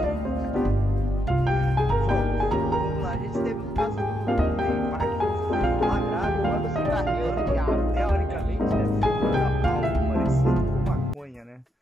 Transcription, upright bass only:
X:1
M:4/4
L:1/8
Q:"Swing" 1/4=194
K:Eb
V:1 name="Upright bass" clef=bass
D,,3 A,,, G,,,4 | C,,4 G,,,4 | E,,3 B,, B,,3 z | A,,4 E,,4 |
F,,4 B,,,2 B,,2 | E,,4 B,,,4 | B,,,4 E,,2 =A,,,2 | [K:Ab] A,,,2 B,,,2 C,,2 E,,2 |
=D,,2 C,,2 G,,,2 =B,,, z |]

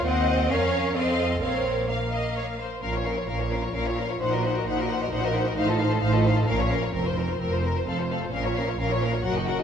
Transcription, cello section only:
X:1
M:3/4
L:1/8
Q:1/4=131
K:Bbm
V:1 name="Cello section" clef=bass
C2 D2 C2 | C2 B,3 z | B,,2 B,,2 B,,2 | B,,2 B,,2 B,,2 |
=A,,2 A,,2 B,,2 | F,,2 F,,2 F,,2 | B,,2 B,,2 G,,2 |]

